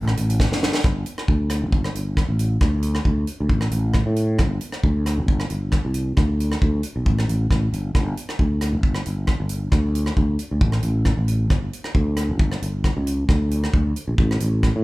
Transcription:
Already playing: fretless electric bass A1
0.08 cross-stick
0.17 fretless electric bass A1, closed hi-hat
0.30 closed hi-hat
0.40 kick, snare
0.51 fretless electric bass F#1, snare
0.63 snare
0.74 snare
0.84 fretless electric bass G1, kick, cross-stick
1.06 closed hi-hat
1.18 cross-stick
1.28 fretless electric bass D2, kick
1.50 cross-stick, closed hi-hat
1.62 fretless electric bass G1
1.72 kick
1.84 cross-stick
1.95 fretless electric bass G1, closed hi-hat
2.17 kick, cross-stick
2.29 fretless electric bass A1
2.39 closed hi-hat
2.61 fretless electric bass D2, kick, cross-stick
2.83 closed hi-hat
2.95 cross-stick
3.05 fretless electric bass D2, kick
3.27 closed hi-hat
3.40 fretless electric bass D2
3.49 fretless electric bass A1, kick
3.61 cross-stick
3.71 fretless electric bass A1, closed hi-hat
3.94 kick, cross-stick
4.06 fretless electric bass A2
4.16 closed hi-hat
4.39 fretless electric bass G1, kick, cross-stick
4.61 closed hi-hat
4.72 cross-stick
4.83 fretless electric bass D2, kick
5.06 cross-stick, closed hi-hat
5.18 fretless electric bass G1
5.28 kick
5.40 cross-stick
5.50 fretless electric bass G1, closed hi-hat
5.72 kick, cross-stick
5.85 fretless electric bass C2
5.94 closed hi-hat
6.17 fretless electric bass D2, kick, cross-stick
6.40 closed hi-hat
6.52 cross-stick
6.62 fretless electric bass D2, kick
6.83 closed hi-hat
6.96 fretless electric bass B1
7.06 fretless electric bass A1, kick
7.19 cross-stick
7.29 fretless electric bass A1, closed hi-hat
7.51 fretless electric bass A1, kick, cross-stick
7.72 fretless electric bass G1, closed hi-hat
7.95 fretless electric bass G1, kick, cross-stick
8.17 closed hi-hat
8.29 cross-stick
8.39 fretless electric bass D2, kick
8.61 cross-stick, closed hi-hat
8.73 fretless electric bass G1
8.83 kick
8.95 cross-stick
9.06 fretless electric bass G1, closed hi-hat
9.27 kick, cross-stick
9.40 fretless electric bass G1
9.49 closed hi-hat
9.72 fretless electric bass D2, kick, cross-stick
9.95 closed hi-hat
10.06 cross-stick
10.17 fretless electric bass D2, kick
10.39 closed hi-hat
10.51 fretless electric bass D2
10.61 fretless electric bass A1, kick
10.72 cross-stick
10.83 fretless electric bass A1, closed hi-hat
11.05 kick, cross-stick
11.17 fretless electric bass A1
11.28 closed hi-hat
11.50 fretless electric bass G1, kick, cross-stick
11.73 closed hi-hat
11.84 cross-stick
11.95 fretless electric bass D2, kick
12.17 cross-stick, closed hi-hat
12.29 fretless electric bass G1
12.39 kick
12.52 cross-stick
12.62 fretless electric bass G1, closed hi-hat
12.84 kick, cross-stick
12.97 fretless electric bass C#2
13.07 closed hi-hat
13.29 fretless electric bass D2, kick, cross-stick
13.51 closed hi-hat
13.64 cross-stick
13.74 fretless electric bass D2, kick
13.96 closed hi-hat
14.08 fretless electric bass A#1
14.18 fretless electric bass A1, kick
14.31 cross-stick
14.40 fretless electric bass A1, closed hi-hat
14.63 kick, cross-stick
14.76 fretless electric bass A2

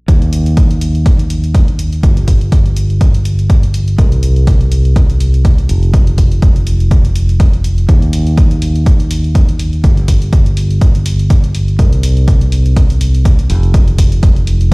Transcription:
0.08 fingered electric bass D#2, kick, closed hi-hat
0.22 closed hi-hat
0.33 closed hi-hat
0.46 closed hi-hat
0.57 kick, closed hi-hat
0.71 closed hi-hat
0.81 closed hi-hat
0.95 closed hi-hat
1.06 kick, closed hi-hat
1.19 closed hi-hat
1.30 closed hi-hat
1.44 closed hi-hat
1.55 kick, closed hi-hat
1.68 closed hi-hat
1.79 closed hi-hat
1.93 closed hi-hat
2.03 fingered electric bass G1, kick, closed hi-hat
2.17 closed hi-hat
2.28 kick, closed hi-hat
2.41 closed hi-hat
2.52 kick, closed hi-hat
2.66 closed hi-hat
2.77 closed hi-hat
2.90 closed hi-hat
3.01 kick, closed hi-hat
3.14 closed hi-hat
3.25 closed hi-hat
3.39 closed hi-hat
3.50 kick, closed hi-hat
3.63 closed hi-hat
3.74 closed hi-hat
3.88 closed hi-hat
3.98 fingered electric bass C2, kick, closed hi-hat
4.12 closed hi-hat
4.23 closed hi-hat
4.36 closed hi-hat
4.47 kick, closed hi-hat
4.61 closed hi-hat
4.72 closed hi-hat
4.85 closed hi-hat
4.96 kick, closed hi-hat
5.10 closed hi-hat
5.20 closed hi-hat
5.34 closed hi-hat
5.45 kick, closed hi-hat
5.58 closed hi-hat
5.69 fingered electric bass F1, closed hi-hat
5.83 closed hi-hat
5.94 kick, closed hi-hat
6.07 closed hi-hat
6.18 kick, closed hi-hat
6.32 closed hi-hat
6.42 kick, closed hi-hat
6.56 closed hi-hat
6.67 closed hi-hat
6.80 closed hi-hat
6.91 kick, closed hi-hat
7.05 closed hi-hat
7.16 closed hi-hat
7.29 closed hi-hat
7.40 kick, closed hi-hat
7.54 closed hi-hat
7.64 closed hi-hat
7.78 closed hi-hat
7.89 fingered electric bass D#2, kick, closed hi-hat
8.02 closed hi-hat
8.13 open hi-hat
8.27 closed hi-hat
8.37 kick, closed hi-hat
8.51 closed hi-hat
8.62 open hi-hat
8.75 closed hi-hat
8.86 kick, closed hi-hat
9.00 closed hi-hat
9.11 open hi-hat
9.24 closed hi-hat
9.35 kick, closed hi-hat
9.49 closed hi-hat
9.59 open hi-hat
9.73 closed hi-hat
9.84 fingered electric bass G1, kick, closed hi-hat
9.97 closed hi-hat
10.08 kick, open hi-hat
10.22 closed hi-hat
10.33 kick, closed hi-hat
10.46 closed hi-hat
10.57 open hi-hat
10.71 closed hi-hat
10.81 kick, closed hi-hat
10.95 closed hi-hat
11.06 open hi-hat
11.19 closed hi-hat
11.30 kick, closed hi-hat
11.44 closed hi-hat
11.55 open hi-hat
11.68 closed hi-hat
11.79 fingered electric bass C2, kick, closed hi-hat
11.93 closed hi-hat
12.03 open hi-hat
12.17 closed hi-hat
12.28 kick, closed hi-hat
12.41 closed hi-hat
12.52 open hi-hat
12.66 closed hi-hat
12.77 kick, closed hi-hat
12.90 closed hi-hat
13.01 open hi-hat
13.15 closed hi-hat
13.25 kick, closed hi-hat
13.39 closed hi-hat
13.50 fingered electric bass F1, open hi-hat
13.63 closed hi-hat
13.74 kick, closed hi-hat
13.88 closed hi-hat
13.98 kick, open hi-hat
14.12 closed hi-hat
14.23 kick, closed hi-hat
14.36 closed hi-hat
14.47 open hi-hat
14.61 closed hi-hat

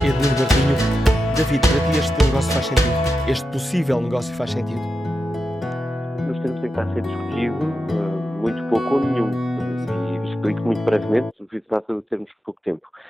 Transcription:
Already playing: upright piano E2 F#3 B3 E4 G#4 E5, five-string banjo G#4, tonewheel organ B4 F#5 G#5 E6
0.07 fingered electric bass B1, steel-string acoustic guitar F#3 G#3 B3 E4
0.20 steel-string acoustic guitar F#3 G#3 B3 E4, snare
0.36 snare
0.49 steel-string acoustic guitar E2 B2 F#3 G#3 B3 E4, fingered electric bass E2, five-string banjo B4, kick, snare
0.76 fingered electric bass A1, upright piano A1 A2 A3 C#4 E4 B4 E5, steel-string acoustic guitar E3 B3 C#4 E4, tonewheel organ E5 A5 C#6, snare
0.91 steel-string acoustic guitar B3 C#4 E4
1.06 steel-string acoustic guitar A2 E3 B3 C#4 E4, five-string banjo A4, kick, snare
1.34 steel-string acoustic guitar E3 B3 C#4 E4, snare
1.63 fingered electric bass E2, steel-string acoustic guitar A2 E3 B3 C#4 E4, five-string banjo B4, kick, snare
1.92 steel-string acoustic guitar E3 B3 C#4 E4, snare
2.05 steel-string acoustic guitar B3 C#4 E4
2.20 fingered electric bass A1, five-string banjo A4, kick, snare
2.34 fingered electric bass E2, steel-string acoustic guitar B3 C#4 E4
2.48 steel-string acoustic guitar E3 B3 C#4 E4, upright piano A3 C#4 E4 B4 C#5 E5, snare
2.62 steel-string acoustic guitar B3 C#4 E4
2.76 fingered electric bass D#2, steel-string acoustic guitar A2 E3 B3 C#4 E4, five-string banjo B4, upright piano E5, kick, snare
3.04 fingered electric bass C#2, steel-string acoustic guitar E3 B3 C#4 E4, snare
3.18 steel-string acoustic guitar B3 C#4 E4
3.34 steel-string acoustic guitar C#3 B3
3.91 steel-string acoustic guitar E3
4.20 steel-string acoustic guitar E4
4.47 steel-string acoustic guitar G#2
4.76 steel-string acoustic guitar G#4
5.05 steel-string acoustic guitar E3
5.34 steel-string acoustic guitar E4
5.62 steel-string acoustic guitar B2 B3
6.18 steel-string acoustic guitar E3
6.47 steel-string acoustic guitar E4
6.74 steel-string acoustic guitar F#2
7.04 steel-string acoustic guitar F#4
7.32 steel-string acoustic guitar C#3
7.61 steel-string acoustic guitar D#3
7.89 steel-string acoustic guitar E3 E4
8.46 steel-string acoustic guitar B3
8.75 steel-string acoustic guitar F#4
9.02 steel-string acoustic guitar B2
9.32 steel-string acoustic guitar F#4
9.60 steel-string acoustic guitar B3
9.87 steel-string acoustic guitar A2 C#4
10.45 steel-string acoustic guitar E3
10.75 steel-string acoustic guitar E4
11.02 steel-string acoustic guitar A2

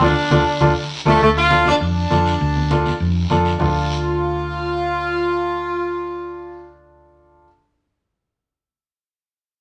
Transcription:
0.00 fingered electric bass D2, upright piano D4 F4 A4, saxophone section D4, high conga, long guiro
0.30 fingered electric bass D2, upright piano D4 F4 A4, high conga, long guiro
0.61 fingered electric bass D2, upright piano D4 F4 A4, high conga, long guiro
1.05 fingered electric bass D2, saxophone section A3, upright piano D4 F4 A4, high conga
1.21 fingered electric bass D2, saxophone section A3, high conga, long guiro
1.37 saxophone section F4
1.51 upright piano D4 F4 A4, high conga, short guiro
1.65 saxophone section D4, high conga, short guiro
1.80 fingered electric bass F2, saxophone section D4, high conga, long guiro
2.10 fingered electric bass F2, upright piano D4 F4 A4, high conga, short guiro
2.26 short guiro
2.40 fingered electric bass D2, high conga, long guiro
2.56 high conga
2.70 upright piano D4 F4 A4, high conga, short guiro
2.86 high conga, short guiro
3.00 fingered electric bass F2, high conga, long guiro
3.30 fingered electric bass F2, upright piano D4 F4 A4, high conga, short guiro
3.45 short guiro
3.58 fingered electric bass D2, upright piano D4 F4 A4, saxophone section F4, low conga, long guiro

